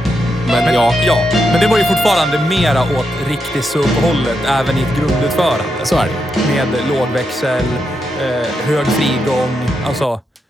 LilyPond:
<<
  \new Staff \with { instrumentName = "Electric slide guitar" } { \time 12/8 \key bes \minor \tempo 4. = 48 r8 f''8 ees''8 f''8 f''2. r4 | r1. | }
  \new Staff \with { instrumentName = "Grand piano" } { \time 12/8 \key bes \minor r1. | <ges' a' c'' ees''>1. | }
  \new Staff \with { instrumentName = "Tonewheel organ" } { \time 12/8 \key bes \minor <f' aes' c'' des''>1. | <ees' ges' a' c''>1. | }
  \new Staff \with { instrumentName = "Fingered electric bass" } { \clef bass \time 12/8 \key bes \minor bes,,4 bes,,8 bes,,4. bes,,4. bes,,4 bes,,8 | f,,4 f,,8 f,,4. f,,4. f,,4 f,,8 | }
  \new DrumStaff \with { instrumentName = "Drums" } \drummode { \time 12/8 <bd cymr>8 cymr8 cymr8 <cymr sn>8 cymr8 cymr8 <bd cymr>8 cymr8 cymr8 <cymr sn>8 cymr8 <bd cymr>8 | <bd cymr>8 cymr8 <bd cymr>8 <cymr sn>8 cymr8 cymr8 <bd cymr>8 cymr8 <cymr sn>8 <cymr sn>8 cymr8 <bd cymr>8 | }
>>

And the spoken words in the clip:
Men, Men, ja, ja. Men det var ju fortfarande mera åt riktigt SUV-hållet, även i ett grundutförande. så är det. Med låg växel, eh, hög frigång, alltså